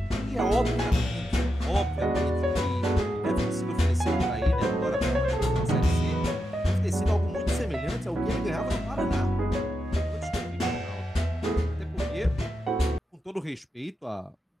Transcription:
Already playing: E5
0.10 G#1, kick, snare
0.38 A#3 D#4 E4 G#4 F#5
0.50 A#1 E5, hi-hat pedal
0.65 snare
0.78 G#5, snare
0.92 B1, brush sweep, kick, snare, crash
1.06 A#1
1.20 F#1
1.33 C#2, kick, snare, hi-hat pedal
1.60 snare
1.74 D#2 F#5, kick, snare
1.98 G#3 B3 D4 F#4 D5
2.02 D#5
2.14 E2 D5, brush sweep, kick, snare
2.43 C#5
2.55 F#2 B4, kick, snare, hi-hat pedal
2.83 G#3 B3 D4 F#4 A4, snare
2.96 G#2 G#4, kick, snare
3.24 F#3 B3 C#4 E4 B4
3.37 A2, brush sweep, kick, snare
3.78 E2, kick, snare, hi-hat pedal
4.00 G#5
4.05 F#3 B3 C#4 E4, snare
4.12 F5
4.19 C#2 F#5, kick, snare
4.42 C#5
4.46 kick
4.53 B4
4.60 G#1 F#3 A3 C4 D#4 C5, brush sweep, kick, snare
4.73 A4
4.82 C5
4.94 C#5
5.01 C2 C5, kick, snare, hi-hat pedal
5.15 C#5
5.25 C5, snare
5.33 A4
5.39 B1 G#4, hi-hat pedal, mid tom
5.45 A4
5.55 mid tom
5.68 E2 F#3 G#3 B3 D#4, muted upright bass stroke, mid tom
5.83 E2, brush sweep, kick, snare, crash
6.12 B4
6.24 G#2 C#5, kick, snare, hi-hat pedal
6.53 D#5
6.64 F#2, kick, snare
6.92 F#3 G#3 B3 D4
7.05 E2, brush sweep, kick, snare
7.33 C#5, muted upright bass stroke
7.47 D2 D5, kick, snare, hi-hat pedal
7.74 E5
7.88 B1, kick, snare
8.15 F#3 B3 C#4 E4
8.29 A1, brush sweep, kick, snare
8.57 D#5
8.69 G#1 E5, kick, snare, hi-hat pedal
8.98 F#3 B3 C#4 E4 F#5
9.11 F#1, kick, snare
9.38 G#3 B3 D#4 G#4
9.51 C#2 C#5, brush sweep, kick, snare
9.92 D#2 D#5, kick, snare
10.22 F5
10.33 F2, kick, snare, hi-hat pedal
10.60 F#5, snare, ride
10.74 F#2, brush sweep
11.15 E2 E5, kick, snare, hi-hat pedal
11.42 A3 B3 E4 G#4, snare
11.56 D#2, kick, snare
11.97 D2 D5, brush sweep, kick, snare
12.25 kick
12.38 A2 E5, kick, snare
12.66 A3 C4 E4 F#4 F#5
12.79 D2, kick, snare, hi-hat pedal

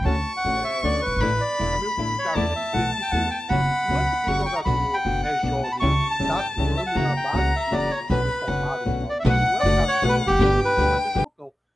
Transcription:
0.01 C#2 D3 C#4
0.05 D2 A3 C#4 D4 F#4 A5 C#6
0.37 F#5
0.45 A1 D3 A3 C#4 D4 F#4
0.64 E5
0.82 D2 D3 A3 C#4 D4 F#4 D5
1.02 B4
1.07 F#1
1.12 G1
1.17 G#1 A3 D4 B5
1.21 A1 D3 A3 D4 E4
1.40 D5
1.59 E1 D3 A3 D4 E4
1.97 A1 D3 A3 D4 E4
2.19 C#5
2.35 E2 E3 A3 B3 E4 D5 A5
2.56 E5
2.73 B1 E3 A3 B3 E4 F#5
2.91 A5
3.02 G5
3.11 E2 E3 A3 B3 E4 F#5
3.30 G5
3.48 F#1 B2 F#3 B3 C#4 F#4 F#5 B5
3.52 B3 C#4 F#4
3.88 C#2 B2 F#3 B3 C#4 F#4
4.27 F#1 C#3 F#3 A#3 C#4 F#4 C#6
4.46 G5
4.56 A#5
4.65 B1 B2 D3 B3 D4 F#4 F#5 B5
4.94 G5
5.05 F#1 B2 D3 B3 D4 F#4
5.23 F#5
5.42 B1 B2 D3 B3 D4 F#4
5.63 A5
5.72 B5
5.80 C#2 C#3 E3 G3 C#4 E4 G4 A5 C#6
6.11 A5
6.19 G1 C#3 E3 G3 C#4 E4 G4
6.38 G5
6.57 C#2 C#3 E3 G3 C#4 E4 G4
6.77 E5
6.86 F#5
6.95 F#1 C#3 E3 A#3 C#4 E4 F#4 A#5
7.16 G5
7.33 C#2 C#3 E3 A#3 C#4 E4 F#4 F#5
7.56 E5
7.71 F#1 C#3 E3 A#3 C#4 E4 F#4 D5
7.91 C#5
8.10 B1 B2 D3 B3 C#4 D4 F#4 B4 B5
8.47 F#1 B2 D3 B3 C#4 D4 F#4 B4 F#5
8.85 B1 B2 D3 B3 C#4 D4 F#4 B4
9.10 D5
9.20 E5
9.25 B1 B2 D3 A3 B3 D4 F#4 A4 B4 F#5
9.29 F#5
9.60 F#1 D5
9.64 B2 D3 A3 B3 D4 F#4 A4 B4
9.88 C#5
10.02 B1 B2 D3 A3 B3 D4 F#4 A4 B4
10.09 B4
10.26 E1 F1 G4
10.35 F#1
10.39 G1 B2 D3 G3 B3 D4 G4 B4 G5
10.65 B4
10.77 D2 B2 D3 G3 B3 D4 G4 B4
11.15 G1 B2 D3 G3 B3 D4 G4 B4

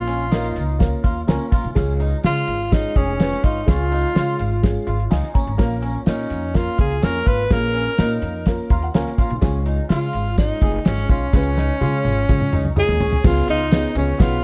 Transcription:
Already playing: A#1 A#3 C#4 F4 C#5
0.07 C#4, closed hi-hat, tambourine
0.32 A#3 C#4 D#4 F4 A#4, snare, closed hi-hat, tambourine
0.44 closed hi-hat
0.56 C#2, closed hi-hat, tambourine
0.79 A#3 C#4 F4 A#4, kick, snare, closed hi-hat, tambourine
1.04 D#2 F4, kick, closed hi-hat, tambourine
1.27 C#2 A#3 C#4 F4 A#4, snare, closed hi-hat, tambourine
1.52 A#1 F4, kick, closed hi-hat, tambourine
1.64 B1
1.75 C#2 G#3 C#4 F4 G#4, kick, snare, closed hi-hat, tambourine
2.00 D#4, closed hi-hat, tambourine
2.24 C#3 G#3 C#4 F4 G#4, snare, closed hi-hat, tambourine
2.48 G#1, closed hi-hat, tambourine
2.71 G#3 C#4 D#4 F4 G#4, kick, snare, closed hi-hat, tambourine
2.95 F1 C#4 G#4, kick, closed hi-hat, tambourine
3.19 G#3 C#4 F4 B4, snare, closed hi-hat, tambourine
3.32 snare
3.44 G#1 D#4 F4, kick, closed hi-hat, tambourine
3.66 C#2 G#3 C#4 F4 G#4, kick, snare, closed hi-hat, tambourine
3.92 D#4, closed hi-hat, tambourine
4.14 C#3 G#3 C#4 F4 G#4, snare, closed hi-hat, tambourine
4.39 G#1, closed hi-hat, tambourine
4.62 G#3 C#4 F4 G#4, kick, snare, closed hi-hat, tambourine
4.87 G#1 F4, closed hi-hat, tambourine
5.00 closed hi-hat
5.10 C#2 D#4 F5 G#5, snare, closed hi-hat, tambourine
5.23 snare
5.34 F#1 C#4 C#5 A#5, kick, closed hi-hat, tambourine
5.47 G#1
5.58 A#1 A#3 C#4 F4 A#4, kick, snare, closed hi-hat, tambourine
5.82 C#4, closed hi-hat, tambourine
6.06 A#2 A#3 C#4 D#4 F4 A#4, snare, closed hi-hat, tambourine
6.19 closed hi-hat
6.30 F2, closed hi-hat, tambourine
6.54 A#3 C#4 F4 A#4, kick, snare, closed hi-hat, tambourine
6.78 C#2 F4 G#4, kick, closed hi-hat, tambourine
6.91 closed hi-hat
7.02 F2 A#3 C#4 F4 A#4, snare, closed hi-hat, tambourine
7.26 G#1 F4 B4, kick, closed hi-hat, tambourine
7.50 A#1 A#3 C#4 F4 G#4 A#4, kick, snare, closed hi-hat, tambourine
7.74 C#4, closed hi-hat, tambourine
7.98 A#2 A#3 C#4 D#4 F4 A#4, snare, closed hi-hat, tambourine
8.22 F2, closed hi-hat, tambourine
8.46 A#3 C#4 F4 A#4, kick, snare, closed hi-hat, tambourine
8.70 D#2 F4 A#5, kick, closed hi-hat, tambourine
8.83 F#5, closed hi-hat
8.94 C#2 A#3 C#4 F4 A#4 F5, snare, closed hi-hat, tambourine
9.06 snare
9.18 A#1 F4, kick, closed hi-hat, tambourine
9.30 B1
9.41 C#2 G#3 C#4 F4 G#4, kick, snare, closed hi-hat, tambourine
9.66 D#4, closed hi-hat, tambourine
9.89 C#3 G#3 C#4 F4 G#4, snare, closed hi-hat, tambourine
10.13 G#1, closed hi-hat, tambourine
10.38 G#3 C#4 D#4 F4 G#4, kick, snare, closed hi-hat, tambourine
10.61 F1 G#4, kick, closed hi-hat, tambourine
10.85 G#1 G#3 C#4 F4 G#4, snare, closed hi-hat, tambourine
10.97 snare
11.09 B1 C#4 F4, kick, closed hi-hat, tambourine
11.33 C#2 G#3 C#4 F4 B4, kick, snare, tambourine
11.57 D#4, snare, tambourine
11.81 C#3 G#3 C#4 F4 G#4, high tom, tambourine
12.05 G#1, high tom, tambourine
12.29 C#3 G#3 C#4 F4 G#4, kick, mid tom, tambourine
12.41 mid tom
12.52 C#2 D#4, mid tom, tambourine
12.65 mid tom
12.76 G#3 C#4 D#4 F4 G#4, mid tom, tambourine
12.89 D#2, floor tom
13.00 B1 C#4, floor tom, tambourine
13.13 floor tom
13.24 C#2 B3 C#4 F4 G#4, kick, snare, crash, tambourine
13.48 C#2 D#4 F4, closed hi-hat, tambourine
13.60 closed hi-hat
13.71 B3 C#4 D#4 F4 G#4, snare, closed hi-hat, tambourine
13.95 C#2 B3 C#4 F4 G#4, closed hi-hat, tambourine
14.19 B1 B3 C#4 F4 G#4, kick, snare, closed hi-hat, tambourine
14.32 closed hi-hat

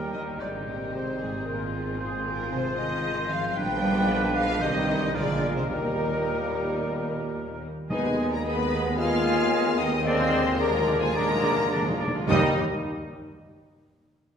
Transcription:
Already playing: D#2 A#2 G3 A#3 D#4 G4 A#4 G5
0.13 D#3 D#5
0.39 G#1 G#2 D3 G#3 C4 G4 C5 D5
0.66 A#2 A#4
0.93 C3 G4 C5
1.20 G#2 G#4
1.46 A#2 F3 F4 G#4 A#4 C5
1.99 G#2 F4 G#4 C5
2.26 A#2 A#4
2.52 C3 F4 C5
2.78 D#3 D#5
3.30 F3 F5
3.55 A#1 G#2 F3 G3 B3 D4 B4 G5
4.35 F3 F5
4.61 C2 G2 D#3 G3 C4 D#4 G4 C5 D#5
5.14 A#1 A#2 D3 G#3 A#3 F4 G#4 A#4 D5
5.56 C3 C5
5.68 D#2 A#2 D#3 G3 A#3 D#4 G4 A#4
7.89 D#2 D#3 G#3 B3 D#4 G#4 B4 D#5 G#5
8.04 G#3 B3
8.17 B3 D#4 G#4 D#5
8.29 G#3 A#3 B3 A#4 D5 A#5
8.42 D#3 G#3 B3 D#4 G#4 B4 D#5 B5
8.60 G#3 B3
8.71 B3 D#4 G#4 D#5
8.86 G#3 B3
8.97 B3 D#4 F4 G#4 D#5 F5 G#5 F6
9.14 G#3 B3
9.25 B3 D#4 G#4 D#5
9.39 G#3 B3
9.53 B3 D#4 G#4 D#5
9.65 G#3 B3
9.77 B3 D#4 G#4 D#5 G5 D#6
9.92 G#3 B3
10.03 D3 D#3 G#3 A#3 C4 D4 G#4 C5 D5 D#5 C6
10.14 D#3
10.19 D#3 G#3 F4
10.27 D#3
10.32 D#3 A#3 D4 G#4 D5
10.43 D#3 G#3
10.47 D#3 F4
10.57 D3 D#3 G#3 A#3 D4 G#4 A#4 D5 A#5
10.65 D#3
10.72 D#3 G#3 F4
10.80 D#3
10.87 D#3 A#3 D4 G#4 D5
10.95 D#3 G#3
11.00 D#3 G#3 F4 G#4 C5 G#5
11.11 D3 D#3 G#3 A#3 A#4 D5 A#5
11.15 D#3 A#3 D4 G#4
11.28 D#3 G#3 F4
11.35 D#3
11.42 D#3 A#3 D4 G#4 D5
11.50 D#3
11.57 D#3 G#3 F4
11.66 D#3
11.71 D#3 A#3 D4 G#4 D5
11.83 D#3 G#3 F4
11.91 D#3
11.99 D#3 A#3 D4 G#4 D5
12.07 D#3
12.14 D#3 G#3 F4
12.28 D#2 D#3 G3 D#4 G4 D#5 D#6

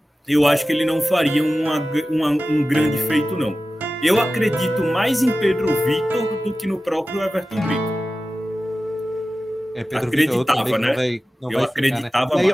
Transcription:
0.45 E5
0.56 C5
1.26 F4 B4
1.65 E4
2.32 B4
2.37 F4 A4
2.74 A2 F4 A4
3.10 E4
3.81 F4
4.14 B2 F4 B4
4.53 E4
5.27 F4 A4
5.67 F4
6.10 E4
7.07 F4
7.51 A2
7.57 E3
7.62 A3 A4
7.68 E4 A4

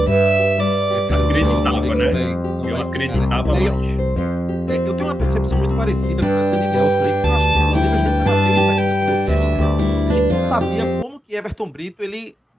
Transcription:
Already playing: G3 G4
0.06 G2 B4 E5
0.39 G4
0.58 G3 B4 D5
0.90 G4
1.10 D2 D3 D4 D5
1.41 D2 G4
1.61 G3
1.93 B4
2.12 F2 F3 C5
2.44 G4
2.63 C4 C5
2.95 G4
3.14 C2 C3 F4
3.45 C2 E4
3.56 G4
3.66 C4
3.99 C5
4.16 F2 F3 C5
4.49 G4
4.68 C4 C5
5.00 G4
5.20 C2 C3 F4
5.51 C2 G4
5.71 C4
6.03 C5
6.21 G2 D4 B4 G5
6.53 G4
6.74 G3 B4
7.04 D4 G4
7.24 D2 D3 D4 A5
7.55 D2 G4
7.75 G3 E4 G5
8.05 D4 B4
8.25 G2 D4 B4 A5
8.56 G4
8.76 G3 B4 G5
9.08 D4 G4
9.27 D2 D3 C4 E5
9.42 D4
9.59 D2 G4 D5
9.78 G3 E4
10.10 D4 B4
10.30 F2 F3 F4 C5
10.61 G4
10.81 C4 C5

